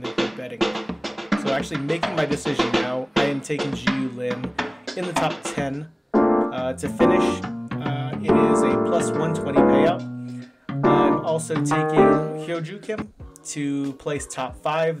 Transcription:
0.04 snare
0.18 snare
0.61 snare
0.75 snare
0.89 kick
1.04 snare, hi-hat pedal
1.18 snare
1.32 high tom
1.46 snare
1.60 kick
1.74 high tom
1.88 snare
2.03 floor tom
2.17 snare
2.31 kick, hi-hat pedal
2.45 snare
2.59 snare
2.74 snare
3.16 snare
3.59 snare, hi-hat pedal
3.73 kick
3.87 high tom
4.30 high tom
4.44 kick
4.58 floor tom
4.87 hi-hat pedal
5.02 snare
5.16 floor tom
5.30 snare
5.45 snare
5.58 kick
5.73 closed hi-hat
6.14 A3 A#3 C4 D4 F4, closed hi-hat
6.57 F2, closed hi-hat
6.85 A2
6.99 G#2 F#3 A#3 C4 D4 F4, closed hi-hat
7.28 F#2
7.42 A#2, closed hi-hat
7.71 B2
7.85 C3, closed hi-hat
8.13 G#2
8.27 A#2 G3 A3 A#3 D4 F4, closed hi-hat
8.70 A2, closed hi-hat
8.99 A#2, closed hi-hat
9.13 G2, closed hi-hat
9.56 A#2 G#3 B3 C#4 D#4 F4, closed hi-hat
9.86 B2
9.99 closed hi-hat
10.28 closed hi-hat
10.42 closed hi-hat
10.69 C#3
10.83 D3 G3 A#3 D4 D#4 F4, closed hi-hat
11.13 A#2
11.27 closed hi-hat
11.55 D3, closed hi-hat
11.69 D#3, closed hi-hat
11.96 A3 C4 D4 D#4 G4
12.12 closed hi-hat
12.54 closed hi-hat
12.83 closed hi-hat
12.97 D#3, closed hi-hat

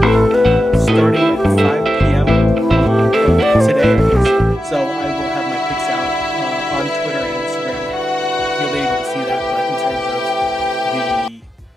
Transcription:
0.02 A1 C3 A3 C4 E4 G4 B4 C5 E5
0.07 A4
0.16 muted clean electric guitar stroke
0.31 B4, muted clean electric guitar stroke
0.45 A1 E4 G4 C5 F#5
0.73 A1, muted clean electric guitar stroke
0.88 A2 E4 G4 A4 C5 E5
1.02 muted clean electric guitar stroke
1.15 E4 G4 C5 E5
1.19 E4
1.31 muted clean electric guitar stroke
1.37 G4
1.45 G2, muted clean electric guitar stroke
1.56 E4 G4 A4 C5 E5
1.72 muted clean electric guitar stroke
1.86 E4 G4 C5 E5
1.99 G1 E4 G4 C5 E5
2.14 muted clean electric guitar stroke
2.27 A1 A3 C4 E4 G4 B4 C5 E5
2.36 C5
2.42 muted clean electric guitar stroke
2.57 E4, muted clean electric guitar stroke
2.71 A1 E4 G4 C5 E5
2.86 A2 G4
2.99 muted clean electric guitar stroke
3.13 E4 G4 A4 C5 E5
3.27 E2, muted clean electric guitar stroke
3.39 E4 G4 C5 D5 F#5
3.53 A2, muted clean electric guitar stroke
3.60 C5
3.69 muted clean electric guitar stroke
3.79 B4 E5
3.83 A2 E4 G4 C5
3.98 A1 A4
4.12 B1, muted clean electric guitar stroke
4.16 G4
4.25 E4 G4 C5 E5
4.38 A1, muted clean electric guitar stroke
4.53 D3 G3 E4 F#4 E5
6.80 B4
7.92 F#4 F#5
9.05 C3 A3 G4 G5

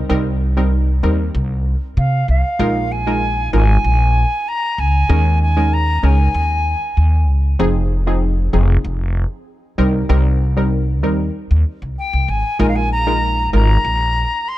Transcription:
0.09 C2 G3 C4 D#4 A#4
0.57 G3 C4 D#4 A#4
1.03 D#2 G3 C4 D#4 A#4
1.35 C2
1.97 C3 F5
2.28 C2 F5
2.59 A#1 G#3 D#4 F4 A#4
2.92 G#5
3.07 G#3 D#4 F4 A#4
3.53 G#1 G#3 D#4 F4 A#4 G#5
3.84 A#1
4.48 A#5
4.78 C#2 G#5
5.09 D#2 G#3 C#4 D#4 A#4
5.42 G#5
5.57 G#3 C#4 D#4 A#4
5.73 A#5
6.03 C#2 G#3 C#4 D#4 A#4 G#5
6.34 D#2
6.97 D#2
7.28 C#2
7.59 F1 F3 C4 D#4 G#4
8.07 F3 C4 D#4 G#4
8.53 F1 F3 C4 D#4 G#4
8.84 F1
9.78 C2 G3 C4 D#4 A#4
10.09 C2 G3 C4 D#4 A#4
10.57 G3 C4 D#4 A#4
11.03 D#2 G3 C4 D#4 A#4
11.51 D#2
11.82 C2
11.98 G5
12.13 C2
12.28 G#1 G#5
12.59 A#1 G#3 D#4 F4 A#4 G#5
12.68 F5
12.76 G#5
12.92 A#5
13.07 G#3 D#4 F4 A#4
13.53 G#1 G#3 D#4 F4 A#4 A#5
13.85 A#1
14.48 C6

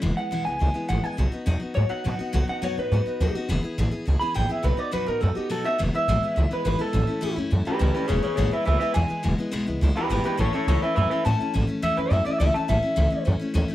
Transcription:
0.02 E1 E2 B2 E3 G#3 B3 E4
0.17 E3 G#3 B3 E4 F#5
0.31 B1 E2 B2 E3 G#3 B3 E4
0.45 C#2 E3 G#3 B3 E4 G#5
0.59 C#2 E3 G#3 B3 E4
0.74 E3 G#3 B3 E4, muted upright bass stroke
0.89 G#1 E2 B2 E3 G#3 B3 E4 F#5
1.03 E3 G#3 B3 E4 G#5
1.17 B1 B2 F#3 B3 D#4 F#4
1.32 B3 D#4 F#4, muted upright bass stroke
1.46 E2 B2 F#3 B3 D#4 F#4
1.60 B3 D#4 F#4, muted upright bass stroke
1.74 G#2 F#3 B3 D#4 F#4 C#5
1.89 B3 D#4 F#4 F#5, muted upright bass stroke
2.04 B2 F#3 B3 D#4 F#4
2.19 B3 D#4 F#4, muted upright bass stroke
2.33 B1 B2 F#3 B3 D#4 F#4
2.48 B3 D#4 F#4 F#5, muted upright bass stroke
2.62 F#2 B2 F#3 B3 D#4 F#4 C#5
2.77 A2 B3 D#4 F#4 B4
2.92 G#2 F#3 B3 D#4 F#4
3.06 B3 D#4 F#4, muted upright bass stroke
3.20 D#2 B2 F#3 B3 D#4 F#4
3.35 B3 D#4 F#4, muted upright bass stroke
3.48 E1 E2 B2 E3 B3 E4 G#4
3.62 E3 B3 E4 G#4, muted upright bass stroke
3.78 A1 E2 B2 E3 B3 E4 G#4
3.91 E3 B3 E4 G#4, muted upright bass stroke
4.06 C#2 E3 B3 E4 G#4
4.20 E3 B3 E4 G#4 B5
4.34 A1 E2 B2 E3 B3 E4 G#4 G5
4.49 E3 B3 E4 G#4 E5, muted upright bass stroke
4.63 B1 B2 F#3 B3 D#4 F#4 B4
4.77 B3 D#4 F#4 D5
4.91 F#2 B2 F#3 B3 D#4 F#4 B4
5.06 A2 B3 D#4 F#4 A#4
5.21 F#2 F#3 B3 D#4 F#4 A4
5.35 B3 D#4 F#4 G4, muted upright bass stroke
5.49 B2 F#3 B3 D#4 F#4 A4
5.64 B3 D#4 F#4 E5
5.78 E1 E2 B2 E3 G#3 B3 E4
5.94 E3 G#3 B3 E4 E5, muted upright bass stroke
6.08 A1 E2 B2 E3 G#3 B3 E4
6.22 E3 G#3 B3 E4, muted upright bass stroke
6.36 C#2 E3 G#3 B3 E4
6.51 E3 G#3 B3 E4 B4, muted upright bass stroke
6.65 G#1 E2 B2 E3 G#3 B3 E4 B4
6.79 E3 G#3 B3 E4 A4
6.93 A1 A2 E3 A3 C#4 E4
7.07 A3 C#4 E4, muted upright bass stroke
7.21 E2 A2 E3 A3 C#4 E4
7.36 F#2 A3 C#4 E4
7.51 F#2 E3 A3 C#4 E4
7.65 A3 C#4 E4 G4 B4, muted upright bass stroke
7.79 C#2 A2 E3 A3 C#4 E4 G4 B4
7.94 A3 C#4 E4 G4 B4, muted upright bass stroke
8.08 E1 E2 B2 E3 G#3 B3 E4 G#4 C#5
8.23 E3 G#3 B3 E4 G#4 C#5, muted upright bass stroke
8.36 A1 E2 B2 E3 G#3 B3 E4 G#4 C#5
8.51 E3 G#3 B3 E4 B4 E5, muted upright bass stroke
8.65 C#2 E3 G#3 B3 E4 B4 E5
8.79 E3 G#3 B3 E4 B4 E5, muted upright bass stroke
8.94 E2 B2 E3 G#3 B3 E4 G#5
9.08 E3 G#3 B3 E4, muted upright bass stroke
9.23 E1 E2 B2 E3 G#3 B3 E4
9.38 E3 G#3 B3 E4, muted upright bass stroke
9.51 B1 E2 B2 E3 G#3 B3 E4
9.66 C#2 E3 G#3 B3 E4
9.81 C#2 E3 G#3 B3 E4
9.96 E3 G#3 B3 E4 G4 B4, muted upright bass stroke
10.09 G#1 E2 B2 E3 G#3 B3 E4 G4 B4
10.24 E3 G#3 B3 E4 G4 B4, muted upright bass stroke
10.37 A1 A2 E3 A3 C#4 E4 A4 C#5
10.53 A3 C#4 E4 A4 C#5, muted upright bass stroke
10.67 C#2 A2 E3 A3 C#4 E4 A4 C#5
10.82 A3 C#4 E4 B4 E5, muted upright bass stroke
10.95 F#2 E3 A3 C#4 E4 B4 E5
11.10 A3 C#4 E4 B4 E5, muted upright bass stroke
11.25 A2 E3 A3 C#4 E4 A5
11.39 A3 C#4 E4, muted upright bass stroke
11.54 A1 A2 E3 A3 C#4 E4
11.67 A3 C#4 E4, muted upright bass stroke
11.82 E2 A2 E3 A3 C#4 E4 E5
11.97 F#2 A3 C#4 E4 B4
12.10 F#2 E3 A3 C#4 E4 E5
12.25 A3 C#4 E4 E5, muted upright bass stroke
12.40 C#2 A2 E3 A3 C#4 E4 E5
12.54 A3 C#4 E4 A5
12.68 A1 A2 E3 A3 C#4 E4 E5
12.82 A3 C#4 E4
12.96 C#2 A2 E3 A3 C#4 E4
13.10 A3 C#4 E4, muted upright bass stroke
13.25 F#2 E3 A3 C#4 E4
13.39 A3 C#4 E4, muted upright bass stroke
13.54 D#2 A2 E3 A3 C#4 E4
13.68 A3 C#4 E4

